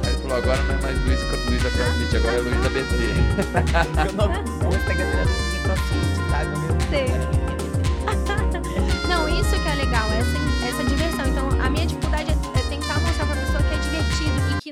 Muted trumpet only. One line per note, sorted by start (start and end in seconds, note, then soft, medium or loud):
0.04 0.15 D#5 loud
0.30 0.78 B4 loud
0.82 1.09 A#4 medium
1.08 1.60 D#5 loud
1.60 2.14 B4 loud
2.12 2.38 A#4 loud
2.38 3.91 A#4 loud
4.73 5.22 C5 loud
5.26 5.78 D5 loud
5.77 6.17 A#4 loud
6.18 6.66 A#4 medium
8.91 9.39 F5 loud
9.42 9.91 D#5 loud
9.94 10.22 D#5 loud
10.20 10.48 B4 medium
10.47 10.74 A#4 loud
10.72 11.51 D#5 loud
12.56 12.68 D#5 loud
12.82 13.36 D5 loud
13.34 13.61 C5 loud
13.60 14.40 A#4 loud
14.38 14.60 G4 loud